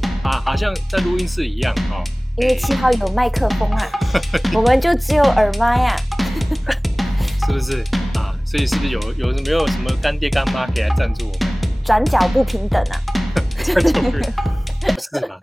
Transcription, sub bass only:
0.11 0.53 D#1 medium
0.54 1.84 D#1 loud
1.84 2.62 D#1 loud
2.64 3.14 D#1 medium
3.14 3.35 D#1 medium
3.36 3.79 F1 medium
4.02 5.31 D#1 loud
5.32 6.10 D#1 loud
6.12 6.84 D#1 medium
6.85 7.08 D#1 loud
7.06 7.49 F#1 medium
7.50 8.79 D#1 loud
8.80 9.58 D#1 loud
9.60 10.31 D#1 medium
10.33 10.53 D#1 loud
10.68 10.97 C#2 medium
10.98 12.27 D#1 medium
12.28 13.06 D#1 loud
13.07 13.79 D#1 medium
13.80 14.01 D#1 loud
14.02 14.44 D#1 loud
14.46 14.96 D#1 loud

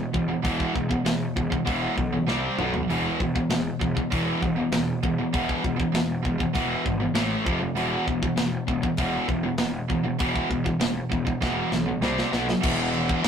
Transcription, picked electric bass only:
0.14 0.33 E1 medium
0.44 0.63 E1 medium
0.75 0.94 E1 medium
1.05 1.24 E1 medium
1.36 1.55 E1 medium
1.67 1.86 E1 medium
1.97 2.16 B1 medium
2.28 2.47 C2 medium
2.58 2.77 B1 medium
2.89 3.08 E1 medium
3.20 3.39 E1 medium
3.49 3.69 E1 medium
3.81 4.00 E1 medium
4.12 4.31 E1 medium
4.42 4.61 E1 medium
4.72 4.91 E1 medium
5.03 5.22 E1 medium
5.34 5.53 E1 medium
5.64 5.83 E1 medium
5.94 6.13 E1 medium
6.25 6.44 E1 medium
6.55 6.74 E1 medium
6.85 7.04 G#1 medium
7.15 7.34 A1 medium
7.46 7.65 F1 medium
7.75 7.95 E1 medium
8.07 8.26 E1 medium
8.37 8.56 E1 medium
8.68 8.87 E1 medium
8.98 9.17 E1 loud
9.28 9.47 E1 medium
9.58 9.78 E1 medium
9.90 10.09 E1 medium
10.20 10.39 E1 medium
10.50 10.69 E1 medium
10.80 10.99 E1 medium
11.12 11.31 E1 medium
11.42 11.61 E1 medium
11.72 11.91 B1 medium
12.01 12.20 C2 medium
12.32 12.52 B1 medium
12.63 13.12 E1 medium

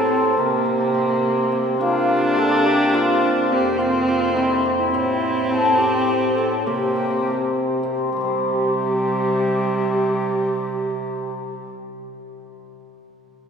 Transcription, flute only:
0.00 0.41 A4 medium
0.39 0.67 A#4 medium
1.80 2.40 F4 medium
2.38 2.67 A4 medium
2.66 2.96 G4 loud
2.94 3.49 F4 medium
3.50 3.80 G4 medium
3.79 4.05 F4 medium
4.06 4.36 F4 medium
4.34 4.76 E4 medium
4.77 5.80 E4 medium
5.78 6.37 G4 medium
6.35 6.64 A4 medium
6.65 7.79 G4 medium
8.12 11.70 G4 medium

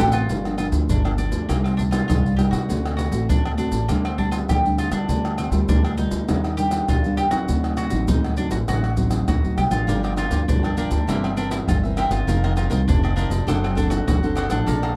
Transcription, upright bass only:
0.00 0.26 A1 medium
0.29 0.68 G1 medium
0.72 0.86 D2 medium
0.90 1.28 G1 medium
1.32 1.46 D2 medium
1.49 2.00 C2 medium
2.09 2.47 C2 medium
2.52 2.66 C3 medium
2.69 3.07 D2 medium
3.12 3.25 A1 medium
3.29 3.67 D2 loud
3.71 3.85 A1 medium
3.89 4.40 D2 medium
4.49 4.87 D2 medium
4.91 5.05 D3 medium
5.08 5.47 D2 medium
5.51 5.65 D2 medium
5.69 6.07 D2 loud
6.11 6.25 D2 medium
6.29 6.80 D#2 medium
6.89 7.27 D#2 medium
7.31 7.45 D#2 medium
7.49 7.87 D2 medium
7.92 8.05 A1 medium
8.09 8.47 D2 loud
8.52 8.65 A1 medium
8.68 9.27 A1 medium
9.28 9.42 D#2 medium
9.44 9.56 D2 medium
9.57 9.70 C2 medium
9.70 9.85 A1 medium
9.87 10.26 G1 medium
10.30 10.44 D2 medium
10.48 10.86 G1 medium
10.91 11.05 D2 medium
11.08 11.59 G1 medium
11.68 12.06 G1 medium
12.11 12.24 G1 medium
12.28 12.66 F1 medium
12.70 12.84 C2 medium
12.88 13.26 F1 loud
13.30 13.44 F1 medium
13.47 13.98 F#1 medium
14.07 14.46 F#1 medium
14.50 14.64 A1 medium
14.67 14.96 A#1 medium

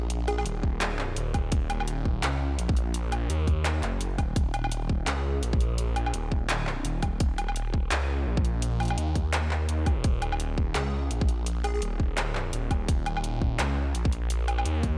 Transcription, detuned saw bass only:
0.00 0.45 A#1 medium
0.46 1.15 D#1 loud
1.17 1.51 D#1 loud
1.52 2.22 D#1 loud
2.23 2.58 C#2 loud
2.59 3.29 A#1 loud
3.30 3.82 D#2 medium
3.83 4.17 F#1 medium
4.18 4.35 D#1 loud
4.36 5.06 D#1 loud
5.07 5.42 C#2 loud
5.43 6.13 A#1 loud
6.14 6.84 D#1 medium
6.85 7.19 D#1 loud
7.20 7.90 D#1 loud
7.91 8.26 C#2 loud
8.27 8.97 A#1 loud
8.98 9.68 D#2 loud
9.69 10.03 D#2 loud
10.04 10.74 D#1 loud
10.75 11.10 C#2 loud
11.11 11.81 A#1 loud
11.82 12.52 D#1 loud
12.53 12.87 D#1 medium
12.88 13.58 D#1 loud
13.60 13.94 C#2 loud
13.95 14.65 A#1 medium
14.66 14.97 D#2 loud

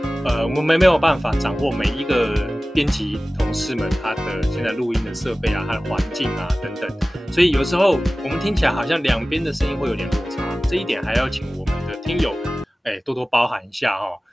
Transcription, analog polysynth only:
0.00 0.60 C#4 loud
0.00 0.60 F4 medium
0.00 0.60 G#4 medium
0.00 0.60 C5 loud
1.32 1.59 C#4 medium
1.32 1.59 F4 medium
1.32 1.59 G#4 medium
1.32 1.59 C5 loud
1.72 1.89 C#4 medium
1.72 1.89 F4 medium
1.72 1.89 G#4 medium
1.72 1.90 C5 loud
1.97 2.67 C#4 medium
1.97 2.67 F4 medium
1.97 2.67 G#4 medium
1.97 2.67 C5 loud
3.39 3.66 D#4 loud
3.39 3.66 F#4 medium
3.39 3.66 A#4 medium
3.39 3.66 C5 loud
3.78 3.96 D#4 medium
3.78 3.96 F#4 medium
3.78 3.96 A#4 medium
3.78 3.96 C5 loud
4.04 4.74 D#4 medium
4.04 4.74 F#4 medium
4.04 4.74 A#4 medium
4.04 4.74 C5 loud
5.47 5.73 D#4 medium
5.47 5.73 F#4 medium
5.47 5.73 A#4 medium
5.47 5.73 C5 loud
5.85 6.03 D#4 medium
5.85 6.03 F#4 medium
5.85 6.03 A#4 medium
5.85 6.03 C5 loud
6.11 6.81 D#4 medium
6.11 6.81 F#4 medium
6.11 6.81 A#4 medium
6.11 6.18 D5 medium
6.18 6.84 D#5 medium
7.53 7.79 C#4 medium
7.53 7.80 F4 medium
7.53 7.80 G#4 medium
7.53 7.80 C5 loud
7.92 8.10 C#4 medium
7.92 8.10 F4 medium
7.92 8.10 G#4 medium
7.92 8.10 C5 loud
8.18 8.88 C#4 medium
8.18 8.88 F4 medium
8.18 8.88 G#4 medium
8.18 8.88 D#5 loud
9.60 9.86 C#4 medium
9.60 9.87 F4 medium
9.60 9.87 G#4 medium
9.60 9.87 C5 loud
9.99 10.16 C#4 medium
9.99 10.17 F4 medium
9.99 10.17 G#4 medium
9.99 10.17 C5 loud
10.25 10.94 C#4 loud
10.25 10.95 F4 medium
10.25 10.95 G#4 medium
10.25 10.95 A#4 loud
11.67 11.93 D#4 medium
11.67 11.93 F4 medium
11.67 11.94 G#4 medium
11.67 11.94 C5 loud
12.05 12.23 D#4 medium
12.05 12.23 F4 medium
12.05 12.24 G#4 medium
12.05 12.24 D#5 medium
12.32 12.64 D#4 loud
12.32 12.64 F4 medium
12.32 12.64 G#4 medium
12.32 12.64 C5 loud

